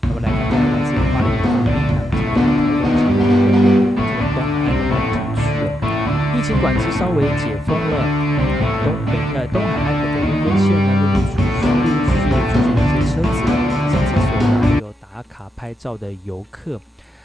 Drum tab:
HH |o---o---o---o---|o---o-----------|----------------|----------------|
SD |----o-------o---|----o---oo-oo-oo|----------------|----------------|
BD |o-o-----o-o---o-|o-o-------------|----------------|----------------|

HH |----------------|----------------|x-x-x-x-x-x-x-x-|x-x-x-x-x-x-x-x-|
SD |----------------|----------------|----o-------o---|----o-o-----o---|
BD |----------------|----------------|o-o-----o-o---o-|o-o-----o-o---o-|